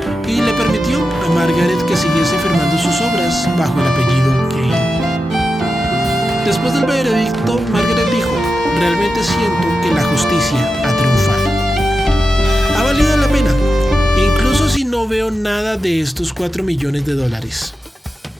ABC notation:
X:1
M:6/8
L:1/8
Q:3/8=65
K:Gmix
V:1 name="Violin"
z d c B3 | d2 f f2 z | d2 z e f g | f4 z2 |
z d c _B3 | _B2 d d e d- | d f g e3 | d c c d2 z |]
V:2 name="Upright piano"
G,, D, F, D B, F, | D,, D, F, D B, F, | F,, C, A, E, C A, | C,, C, A, E, [Cc] [A,f] |
_B,, F, _B, F D2 | F,, F, A, F D A, | G, D G, D G, D | D, D G, D G, D |]
V:3 name="Upright bass" clef=bass
z6 | z6 | z6 | z6 |
z6 | z6 | G,,,3 F,,,2 F,,, | G,,,3 F,,,2 G,,, |]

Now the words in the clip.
y le permitió a Margaret que siguiese firmando sus obras bajo el apellido Kane. Después del veredicto, Margaret dijo, realmente siento que la justicia ha triunfado. Ha valido la pena, incluso si no veo nada de estos 4 millones de dólares.